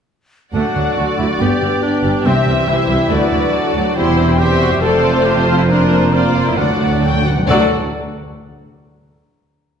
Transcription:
0.53 cello section D2, double bass section D2, trombone section D3 F#3, viola section A3 F#4, cor anglais D4, french horn section D4, clarinet A4, violin section D5 F#5, flute F#5
0.75 double bass section D2, cello section D2, viola section F#3
0.96 cello section D2, double bass section D2, viola section D3, cor anglais F#4, french horn section F#4, violin section D5
1.18 cello section D2, double bass section D2, viola section F#3, cor anglais E4, french horn section E4
1.28 french horn section F#4, cor anglais F#4
1.40 double bass section G1, cello section G2, trombone section B3, viola section B3 G4, french horn section G4, cor anglais G4, clarinet B4, flute G5
1.61 double bass section G1, cello section G2, viola section G3
1.83 cor anglais D4, french horn section D4
2.03 double bass section G1, cello section G2, viola section G3
2.24 cello section C2, double bass section C2, trombone section E3 G3, cor anglais C4, viola section C4, french horn section C4, violin section E5, clarinet E5
2.46 cello section C2, double bass section C2, viola section G3
2.68 cello section C2, double bass section C2, viola section E3, french horn section E4, cor anglais E4, violin section C5
2.88 cello section C2, double bass section C2, viola section G3
3.10 cello section D2, double bass section D2, trombone section D3 F#3, viola section A3 F#4, violin section B4 D5, clarinet D5, flute F#5
3.32 cello section D2, double bass section D2, viola section F#3
3.53 violin section A4
3.75 double bass section D2, cello section D2, viola section F#3
3.95 double bass section E1, cello section E2, trombone section C3 G3, viola section C4 G4, french horn section E4, cor anglais E4, clarinet C5, violin section C5, flute G5
4.39 trombone section C3 G3, viola section C4 G4, cor anglais G4, french horn section G4, violin section C5 E5
4.61 cor anglais F#4, french horn section F#4
4.71 cor anglais G4, french horn section G4
4.82 double bass section F1, cello section F2, trombone section C3 A3, viola section C4 F4, french horn section A4, cor anglais A4, violin section C5 D5, flute A5
5.25 cor anglais G4, french horn section G4, violin section C5
5.46 french horn section F4, cor anglais F4
5.57 cor anglais E4, french horn section E4
5.68 trombone section C3 A#3, viola section A#3 F4, french horn section D4, cor anglais D4, violin section A#4 C5, flute A#5
6.13 trombone section C3 A#3, viola section A#3 F4, cor anglais F4, french horn section F4, violin section C5 D5
6.34 trombone section A#2, french horn section F4, cor anglais F4
6.47 cor anglais E4, french horn section E4
6.57 cello section D2, double bass section D2, trombone section A2 F#3, viola section A3 F#4, french horn section D4, cor anglais D4, clarinet A4, violin section D5 F#5, flute F#5
6.66 timpani D3
6.74 timpani D3
6.81 timpani D3
6.90 timpani D3
6.98 timpani D3
7.03 timpani D3, violin section G5
7.13 timpani D3
7.22 timpani D3
7.26 timpani D3, violin section F#5
7.38 timpani D3
7.49 cello section D2, double bass section D2, trombone section A2 F#3, timpani D3, cor anglais F#3, french horn section D4, viola section F#4, violin section A4 D5, clarinet A4, flute F#5

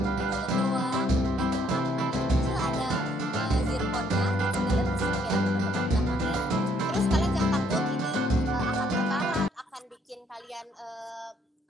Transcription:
Already playing: nylon-string guitar D3 G3 D4 F4 B4
0.04 cavaquinho G4 B4 F5, pandeiro, maracas, surdo
0.17 nylon-string guitar D4 F4 B4, cavaquinho D4 G4 B4 F5, pandeiro
0.32 cavaquinho G4 B4 F5, pandeiro, maracas, surdo
0.48 nylon-string guitar C3 G3 C4 E4, cavaquinho E4 G4 C5 E5, pandeiro, maracas, surdo
0.64 pandeiro, maracas
0.78 cavaquinho E4 G4 C5 E5, pandeiro
0.92 nylon-string guitar G3 C4 E4, cavaquinho E4 G4 C5 E5, pandeiro, maracas
1.09 nylon-string guitar G2 C3, pandeiro, maracas, surdo
1.24 cavaquinho G4 C5 E5, pandeiro, maracas
1.38 nylon-string guitar G3 C4 E4, cavaquinho E4 G4 C5 E5, pandeiro
1.52 cavaquinho G4 C5 E5, pandeiro, maracas, surdo
1.69 nylon-string guitar C3 E3 A3 E4, cavaquinho E4 A4 C5 E5, pandeiro, maracas, surdo
1.85 pandeiro, maracas
1.98 cavaquinho E4 A4 C5 E5, pandeiro
2.13 nylon-string guitar C3 E3 A3 E4, cavaquinho A4 C5 E5, pandeiro, maracas, surdo
2.30 nylon-string guitar C3, pandeiro, maracas, surdo
2.45 cavaquinho A4 C5 E5, pandeiro, maracas, surdo
2.59 nylon-string guitar E3 A3 E4, cavaquinho E4 A4 C5 E5, pandeiro, maracas
2.73 cavaquinho A4 C5 E5, pandeiro, maracas, surdo
2.90 nylon-string guitar D3 F3 A3 D4, cavaquinho D4 A4 D5 F5, pandeiro, maracas, surdo
3.06 pandeiro, maracas
3.19 cavaquinho D4 A4 D5 F5, pandeiro, maracas
3.33 nylon-string guitar A2 F3 A3 D4, cavaquinho D4 A4 D5 F5, pandeiro, maracas
3.50 nylon-string guitar A2 D3, pandeiro, maracas, surdo
3.66 cavaquinho A4 D5 F5, pandeiro, maracas
3.79 nylon-string guitar F3 A3 D4, cavaquinho D4 A4 D5 F5, pandeiro
3.93 cavaquinho A4 D5 F5, pandeiro, maracas, surdo
4.10 nylon-string guitar G2 F3 B3 D4, cavaquinho D4 G4 B4 F5, pandeiro, maracas, surdo
4.26 pandeiro, maracas
4.39 cavaquinho D4 G4 B4 F5, pandeiro
4.54 nylon-string guitar G2 F3 B3 D4, cavaquinho G4 B4 F5, pandeiro, maracas, surdo
4.70 nylon-string guitar G2 D3, pandeiro, maracas, surdo
4.85 cavaquinho G4 B4 F5, pandeiro, maracas, surdo
4.99 nylon-string guitar F3 B3 D4, cavaquinho D4 G4 B4 F5, pandeiro, maracas
5.13 cavaquinho G4 B4 F5, pandeiro, maracas, surdo
5.30 nylon-string guitar G2 F3 G3 B3 D4, cavaquinho D4 G4 B4 F5, pandeiro, maracas, surdo
5.46 pandeiro, maracas
5.59 cavaquinho D4 G4 B4 F5, pandeiro
5.74 nylon-string guitar D3 F3 B3 D4, cavaquinho D4 G4 B4 F5, pandeiro, maracas
5.91 nylon-string guitar B2 D3, pandeiro, maracas, surdo
6.06 cavaquinho G4 B4 F5, pandeiro, maracas
6.19 nylon-string guitar E3 F3 B3 D4, cavaquinho D4 G4 B4 F5, pandeiro, maracas
6.34 nylon-string guitar D3, cavaquinho G4 B4 F5, pandeiro, maracas, surdo
6.50 nylon-string guitar C3 G3 A3 E4, cavaquinho E4 A4 C5 E5, pandeiro, maracas, surdo
6.66 pandeiro, maracas
6.79 cavaquinho E4 A4 C5 E5, pandeiro, maracas
6.94 nylon-string guitar C3 G3 A3 E4, cavaquinho A4 C5 E5, pandeiro, maracas, surdo
7.10 nylon-string guitar G2 C3, pandeiro, maracas, surdo
7.25 cavaquinho A4 C5 E5, pandeiro, maracas, surdo
7.39 nylon-string guitar G3 A3 E4, cavaquinho E4 A4 C5 E5, pandeiro, maracas
7.53 cavaquinho A4 C5 E5, pandeiro, maracas, surdo
7.70 nylon-string guitar D3 A3 C4 F#4, cavaquinho D4 C5 D5 F#5, pandeiro, maracas, surdo
7.86 pandeiro, maracas
7.99 cavaquinho D4 C5 D5 F#5, pandeiro, maracas
8.13 nylon-string guitar A2 A3 C4 F#4, cavaquinho D4 C5 D5 F#5, pandeiro, maracas
8.30 nylon-string guitar A2 D3, pandeiro, maracas, surdo
8.46 cavaquinho C5 D5 F#5, pandeiro, maracas
8.59 nylon-string guitar A3 C4 F#4, cavaquinho D4 C5 D5 F#5, pandeiro
8.73 cavaquinho D5 F#5, pandeiro, maracas, surdo
8.78 cavaquinho C5
8.90 nylon-string guitar D3 G3 B3 F4, cavaquinho F4 G4 B4, pandeiro, maracas, surdo
8.95 cavaquinho D5
9.06 pandeiro, maracas
9.20 cavaquinho F4 G4 B4 D5, pandeiro
9.34 nylon-string guitar D3 G3 B3 F4, cavaquinho B4 D5, pandeiro, maracas, surdo
9.38 cavaquinho G4

